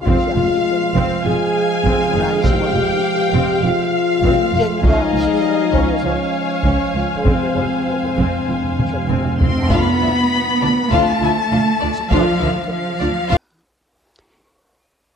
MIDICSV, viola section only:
0, 0, Header, 1, 2, 480
1, 0, Start_track
1, 0, Key_signature, -4, "minor"
1, 0, Tempo, 596421
1, 54, Time_signature, 4, 2, 24, 8
1, 4375, Tempo, 610376
1, 7735, Tempo, 599401
1, 10666, End_track
2, 0, Start_track
2, 0, Title_t, "Viola section"
2, 0, Program_c, 0, 48
2, 48, Note_on_c, 0, 60, 59
2, 48, Note_on_c, 0, 77, 56
2, 273, Note_off_c, 0, 60, 0
2, 287, Note_on_c, 0, 65, 45
2, 352, Note_off_c, 0, 65, 0
2, 772, Note_on_c, 0, 60, 69
2, 995, Note_off_c, 0, 60, 0
2, 1004, Note_on_c, 0, 65, 45
2, 1068, Note_off_c, 0, 65, 0
2, 1489, Note_on_c, 0, 60, 59
2, 1712, Note_off_c, 0, 60, 0
2, 1720, Note_on_c, 0, 65, 50
2, 1784, Note_off_c, 0, 65, 0
2, 1958, Note_on_c, 0, 60, 56
2, 2186, Note_off_c, 0, 60, 0
2, 2204, Note_on_c, 0, 65, 36
2, 2268, Note_off_c, 0, 65, 0
2, 2688, Note_on_c, 0, 60, 59
2, 2913, Note_off_c, 0, 60, 0
2, 2934, Note_on_c, 0, 65, 42
2, 2999, Note_off_c, 0, 65, 0
2, 3409, Note_on_c, 0, 60, 62
2, 3634, Note_off_c, 0, 60, 0
2, 3654, Note_on_c, 0, 65, 44
2, 3718, Note_off_c, 0, 65, 0
2, 3858, Note_off_c, 0, 77, 0
2, 3885, Note_on_c, 0, 61, 49
2, 3886, Note_on_c, 0, 77, 50
2, 4113, Note_off_c, 0, 61, 0
2, 4129, Note_on_c, 0, 65, 33
2, 4194, Note_off_c, 0, 65, 0
2, 4603, Note_on_c, 0, 61, 54
2, 4828, Note_off_c, 0, 61, 0
2, 4847, Note_on_c, 0, 65, 34
2, 4910, Note_off_c, 0, 65, 0
2, 5323, Note_on_c, 0, 61, 45
2, 5548, Note_off_c, 0, 61, 0
2, 5559, Note_on_c, 0, 65, 37
2, 5622, Note_off_c, 0, 65, 0
2, 5808, Note_on_c, 0, 60, 41
2, 6033, Note_off_c, 0, 60, 0
2, 6045, Note_on_c, 0, 65, 28
2, 6108, Note_off_c, 0, 65, 0
2, 6526, Note_on_c, 0, 60, 47
2, 6754, Note_off_c, 0, 60, 0
2, 6766, Note_on_c, 0, 65, 27
2, 6829, Note_off_c, 0, 65, 0
2, 7245, Note_on_c, 0, 60, 42
2, 7474, Note_off_c, 0, 60, 0
2, 7485, Note_on_c, 0, 65, 32
2, 7542, Note_off_c, 0, 77, 0
2, 7548, Note_off_c, 0, 65, 0
2, 7721, Note_on_c, 0, 65, 56
2, 7722, Note_on_c, 0, 62, 53
2, 7953, Note_off_c, 0, 62, 0
2, 7953, Note_off_c, 0, 65, 0
2, 7969, Note_on_c, 0, 62, 37
2, 7970, Note_on_c, 0, 53, 34
2, 8033, Note_off_c, 0, 62, 0
2, 8034, Note_off_c, 0, 53, 0
2, 8450, Note_on_c, 0, 62, 47
2, 8454, Note_on_c, 0, 65, 42
2, 8514, Note_off_c, 0, 62, 0
2, 8518, Note_off_c, 0, 65, 0
2, 8697, Note_on_c, 0, 62, 56
2, 8699, Note_on_c, 0, 65, 57
2, 8922, Note_off_c, 0, 62, 0
2, 8923, Note_off_c, 0, 65, 0
2, 8935, Note_on_c, 0, 53, 50
2, 8936, Note_on_c, 0, 62, 45
2, 8999, Note_off_c, 0, 53, 0
2, 9000, Note_off_c, 0, 62, 0
2, 9186, Note_on_c, 0, 62, 44
2, 9188, Note_on_c, 0, 65, 45
2, 9250, Note_off_c, 0, 62, 0
2, 9252, Note_off_c, 0, 65, 0
2, 9416, Note_on_c, 0, 62, 48
2, 9419, Note_on_c, 0, 65, 50
2, 9481, Note_off_c, 0, 62, 0
2, 9483, Note_off_c, 0, 65, 0
2, 9659, Note_on_c, 0, 62, 56
2, 9659, Note_on_c, 0, 65, 59
2, 9883, Note_off_c, 0, 62, 0
2, 9883, Note_off_c, 0, 65, 0
2, 9892, Note_on_c, 0, 53, 40
2, 9896, Note_on_c, 0, 62, 38
2, 9956, Note_off_c, 0, 53, 0
2, 9960, Note_off_c, 0, 62, 0
2, 10375, Note_on_c, 0, 62, 49
2, 10376, Note_on_c, 0, 65, 57
2, 10439, Note_off_c, 0, 62, 0
2, 10440, Note_off_c, 0, 65, 0
2, 10612, Note_on_c, 0, 65, 69
2, 10613, Note_on_c, 0, 62, 57
2, 10666, Note_off_c, 0, 62, 0
2, 10666, Note_off_c, 0, 65, 0
2, 10666, End_track
0, 0, End_of_file